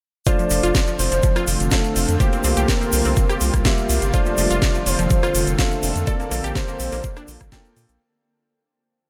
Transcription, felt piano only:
0.27 1.69 A3 medium
0.27 1.69 D4 medium
0.27 1.69 F4 medium
0.27 1.69 C5 medium
1.72 2.17 A3 medium
1.72 2.17 D4 medium
1.72 2.17 F4 medium
1.72 2.17 F5 medium
2.20 3.63 A#3 medium
2.20 3.63 F4 medium
2.20 3.63 G4 medium
2.20 3.63 C5 medium
3.65 4.11 A#3 medium
3.65 4.11 F4 medium
3.65 4.11 G4 medium
3.65 4.11 E5 medium
4.14 5.56 A3 medium
4.14 5.56 D4 medium
4.14 5.56 F4 medium
4.14 5.56 C5 medium
5.59 6.04 A3 medium
5.59 6.04 D4 medium
5.59 6.04 F4 medium
5.59 6.04 F5 medium
6.07 7.50 A#3 medium
6.07 7.50 F4 medium
6.07 7.50 A4 medium
6.07 7.50 D5 medium
7.52 7.98 A#3 medium
7.52 7.98 F4 medium
7.52 7.98 A4 medium
7.52 7.98 G5 medium

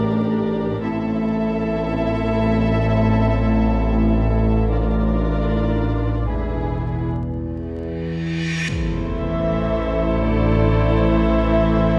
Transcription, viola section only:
0.00 0.79 D4 soft
0.00 0.79 G4 soft
0.84 4.67 C4 soft
0.84 4.67 E4 soft
4.71 7.06 D4 soft
4.71 6.25 F4 soft
6.30 7.06 E4 soft
8.69 11.98 A3 soft
8.69 11.98 E4 soft

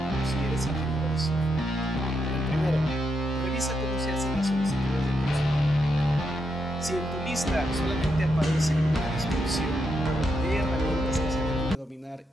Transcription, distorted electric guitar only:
0.00 0.10 F2 medium
0.00 0.11 F3 loud
0.11 0.66 C2 loud
0.11 0.66 C3 loud
0.67 1.57 D#2 medium
0.67 1.58 D#3 loud
1.58 1.94 A#2 medium
1.58 1.94 A#3 loud
1.95 2.50 C2 medium
1.95 2.50 C3 loud
2.51 2.86 D#2 medium
2.51 2.86 D#3 loud
2.86 4.33 C3 loud
2.86 4.33 C4 loud
4.34 4.69 G2 medium
4.34 4.70 G3 loud
4.70 5.27 C2 medium
4.70 5.28 C3 loud
5.27 6.17 D2 medium
5.27 6.18 D3 medium
6.18 7.45 F2 medium
6.18 7.46 F3 medium
7.46 8.01 C2 loud
7.46 8.01 C3 loud
8.02 8.93 D#2 medium
8.02 8.93 D#3 loud
8.94 9.29 A#2 medium
8.94 9.30 A#3 medium
9.29 9.84 C2 medium
9.29 9.85 C3 loud
9.86 10.21 D#2 medium
9.86 10.21 D#3 loud
10.22 11.69 C3 loud
10.22 11.69 C4 medium
11.70 11.75 G2 medium
11.70 11.75 G3 loud

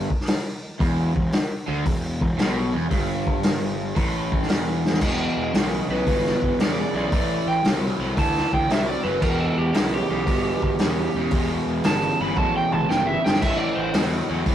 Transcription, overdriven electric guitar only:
0.79 1.13 E2 loud
1.15 1.29 E2 medium
1.68 1.84 D3 medium
1.85 2.14 E2 medium
2.20 2.34 E2 medium
2.38 2.73 B2 loud
2.73 2.90 E2 medium
2.90 3.95 G2 loud
3.95 4.48 A2 loud
4.48 4.99 E2 loud
5.01 5.50 E2 medium
5.01 5.51 B2 medium
5.54 5.86 E2 medium
5.54 5.87 C#3 medium
5.90 6.05 E2 medium
5.90 6.05 C#3 medium
6.06 6.56 E2 medium
6.06 6.56 B2 medium
6.60 6.92 E2 medium
6.60 6.92 C#3 medium
6.95 7.10 E2 medium
6.95 7.11 C#3 medium
7.12 7.62 A2 medium
7.12 7.62 E3 medium
7.65 7.97 A2 medium
7.65 7.98 F#3 medium
8.00 8.15 A2 medium
8.00 8.16 F#3 medium
8.16 8.66 A2 medium
8.16 8.66 E3 loud
8.69 9.02 A2 medium
8.69 9.02 F#3 medium
9.04 9.20 A2 medium
9.04 9.20 F#3 medium
9.20 9.70 E2 medium
9.20 9.71 B2 medium
9.73 10.06 E2 medium
9.73 10.06 C#3 loud
10.09 10.24 E2 medium
10.09 10.25 C#3 medium
10.25 10.76 E2 medium
10.25 10.76 B2 medium
10.79 11.12 E2 medium
10.79 11.12 C#3 medium
11.16 11.31 E2 medium
11.16 11.31 C#3 medium
11.32 11.81 E2 medium
11.32 11.81 B2 medium
11.83 12.16 E2 medium
11.83 12.17 C#3 medium
12.20 12.35 E2 medium
12.20 12.36 C#3 medium
12.38 12.86 E2 medium
12.38 12.86 B2 loud
12.89 13.21 E2 medium
12.89 13.21 C#3 medium
13.25 13.40 E2 medium
13.25 13.40 C#3 medium
13.42 13.91 A2 medium
13.42 13.91 E3 medium
13.94 14.26 A2 medium
13.94 14.26 F#3 medium
14.29 14.44 A2 medium
14.29 14.45 F#3 medium
14.46 14.55 A2 medium
14.46 14.55 E3 medium

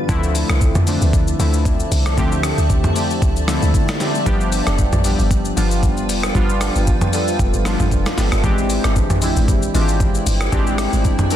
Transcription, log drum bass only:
0.09 0.44 D2 loud
0.49 0.72 C2 medium
0.75 0.98 F2 medium
1.02 1.34 D2 medium
1.39 1.85 D2 loud
1.91 2.19 C2 loud
2.18 2.53 D2 loud
2.58 2.91 D2 medium
3.22 3.38 C2 loud
3.36 3.59 D2 medium
3.62 3.73 D2 medium
4.26 4.61 G1 loud
4.67 4.89 F1 medium
4.93 5.16 A1 medium
5.19 5.52 G1 loud
5.57 6.10 G1 medium
6.09 6.32 F1 loud
6.35 6.70 G1 loud
6.75 7.08 G1 medium
7.39 7.52 F1 loud
7.54 7.76 G1 medium
7.80 7.90 G1 medium
7.91 8.04 F1 medium
8.18 8.30 G1 loud
8.32 8.42 G1 loud
8.44 8.79 G#1 loud
8.84 9.12 G1 medium
9.10 9.33 A1 medium
9.36 9.69 G#1 loud
9.74 10.20 G#1 medium
10.26 10.49 G1 loud
10.52 10.88 G#1 loud
10.93 11.26 G#1 medium

